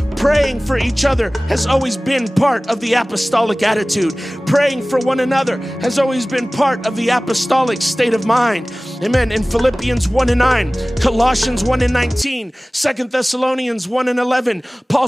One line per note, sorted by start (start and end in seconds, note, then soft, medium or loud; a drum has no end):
0.00 0.65 D#1 medium
0.00 1.08 G#3 loud
0.00 1.10 D#4 medium
0.00 1.77 D#4 medium
0.00 1.77 G#4 medium
0.00 1.12 C#5 loud
0.00 1.77 C#5 medium
0.12 low bongo soft
0.20 low bongo medium
0.35 kick medium
0.35 closed hi-hat medium
0.44 cross-stick loud
0.44 closed hi-hat medium
0.66 1.37 A#1 medium
0.80 kick loud
0.80 closed hi-hat soft
0.80 low bongo medium
0.89 closed hi-hat medium
1.03 closed hi-hat medium
1.13 kick loud
1.35 1.80 D#2 medium
1.35 cross-stick loud
1.35 closed hi-hat medium
1.56 1.68 G#3 medium
1.56 1.68 D#4 medium
1.56 1.69 C#5 medium
1.56 cross-stick medium
1.73 closed hi-hat soft
1.78 9.10 D#3 medium
1.78 5.43 F#3 medium
1.78 9.10 F#3 medium
1.78 9.14 C#4 medium
1.78 9.10 C#4 medium
1.78 5.45 D#4 medium
1.78 9.10 F4 medium
1.78 9.14 C#5 medium
1.78 closed hi-hat medium
1.83 5.46 F4 medium
1.83 5.48 C#5 medium
2.18 closed hi-hat medium
2.26 closed hi-hat medium
2.64 closed hi-hat soft
2.72 closed hi-hat soft
2.87 closed hi-hat medium
3.10 3.34 A#4 medium
3.18 closed hi-hat medium
3.42 3.63 A#4 medium
3.64 4.10 G#4 medium
3.64 closed hi-hat soft
4.02 closed hi-hat medium
4.10 closed hi-hat medium
4.47 closed hi-hat soft
4.56 closed hi-hat soft
4.70 closed hi-hat medium
4.78 4.88 G#4 medium
4.93 4.98 G#4 medium
5.01 closed hi-hat medium
5.38 closed hi-hat soft
5.44 9.10 F#3 medium
5.44 9.11 D#4 medium
5.44 closed hi-hat medium
5.49 9.13 F4 medium
5.49 9.14 C#5 medium
5.84 closed hi-hat medium
5.92 closed hi-hat soft
6.30 closed hi-hat soft
6.38 closed hi-hat medium
6.52 closed hi-hat soft
6.84 closed hi-hat soft
7.30 closed hi-hat soft
7.67 closed hi-hat soft
7.76 closed hi-hat soft
8.14 closed hi-hat soft
8.22 closed hi-hat soft
8.37 closed hi-hat soft
8.68 closed hi-hat soft
9.05 closed hi-hat soft
9.13 9.72 D#1 loud
9.13 12.22 D#4 medium
9.13 12.22 C#5 medium
9.13 12.22 F5 medium
9.13 12.22 F#5 medium
9.13 kick loud
9.13 closed hi-hat medium
9.13 impact medium
9.36 open hi-hat medium
9.51 closed hi-hat medium
9.59 cross-stick loud
9.59 closed hi-hat medium
9.74 low bongo medium
9.82 10.27 A#1 medium
9.82 open hi-hat medium
9.97 kick loud
9.97 closed hi-hat soft
10.05 closed hi-hat medium
10.19 closed hi-hat medium
10.28 10.73 A#1 medium
10.28 kick loud
10.28 open hi-hat medium
10.43 10.66 A#4 medium
10.43 low bongo medium
10.51 cross-stick loud
10.51 closed hi-hat medium
10.72 11.64 D#1 medium
10.72 10.84 F#3 medium
10.72 10.85 F4 medium
10.72 10.95 A#4 medium
10.72 open hi-hat medium
10.76 10.86 C#5 medium
10.88 closed hi-hat soft
10.97 11.43 G#4 medium
10.97 kick loud
10.97 closed hi-hat medium
11.20 open hi-hat medium
11.34 closed hi-hat medium
11.43 cross-stick loud
11.43 closed hi-hat medium
11.57 low bongo medium
11.65 11.87 A#1 medium
11.65 open hi-hat medium
11.80 kick loud
11.80 open hi-hat soft
11.88 12.13 D#2 medium
11.88 closed hi-hat medium
12.02 closed hi-hat medium
12.02 low bongo medium
12.10 12.22 A#1 medium
12.10 12.21 G#4 medium
12.10 kick loud
12.10 open hi-hat medium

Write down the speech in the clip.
praying for each other has always been part of the apostolic attitude. Praying for one another has always been part of the apostolic state of mind. Amen. In Philippians 1 and 9, Colossians 1 and 19, 2 Thessalonians 1 and 11, Paul